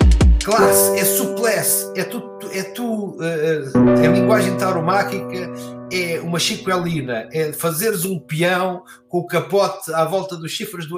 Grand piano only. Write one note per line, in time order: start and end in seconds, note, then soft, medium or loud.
0.00 0.55 B2 medium
0.00 0.56 F#3 medium
0.00 0.57 D4 medium
0.00 0.58 B4 medium
0.58 3.75 G3 medium
0.58 3.76 G4 medium
0.58 3.77 B4 medium
0.64 3.78 D5 medium
3.75 8.44 B2 medium
3.79 8.46 B3 medium
3.83 8.48 F#4 medium
3.87 8.50 D5 medium